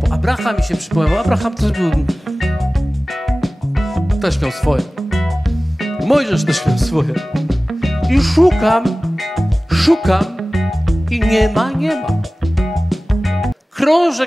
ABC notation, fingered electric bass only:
X:1
M:4/4
L:1/16
Q:"Swing 16ths" 1/4=89
K:Elyd
V:1 name="Fingered electric bass" clef=bass
D,,2 z3 D, z F,, z C,, z C,, z2 D,, ^B,,, | C,,2 z3 C, z F,, z C,, z C,, z2 E,, =D,, | D,,2 z3 D, z A,, z D, z D, A,,, z =D,, ^D,, | E,,2 z3 E, z G,, z E,, z E,, z2 F,, D,, |
E,,2 z3 E, z G,, z E,, z E,, z2 F,, =G,,, |]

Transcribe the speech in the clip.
Bo Abraham mi się przypomniał. Abraham też był Też miał swoje. Mojżesz też miał swoje. I szukam, szukam i nie ma, nie ma. Krążę,